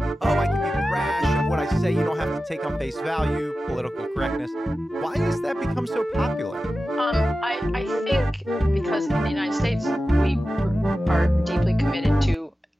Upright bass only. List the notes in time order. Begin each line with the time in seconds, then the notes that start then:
0.24 G1
0.74 C#2
1.23 D2
1.71 A1
2.21 D2
2.69 A1
3.18 D2
3.68 A1
4.16 A1
4.66 E2
5.15 A1
5.64 A1
6.14 D2
6.64 A1
7.13 D2
7.62 A1
8.12 G1
8.61 D2
9.10 D2
9.60 A1
10.09 D2
10.58 A1
11.07 D2
11.56 A1
12.05 G1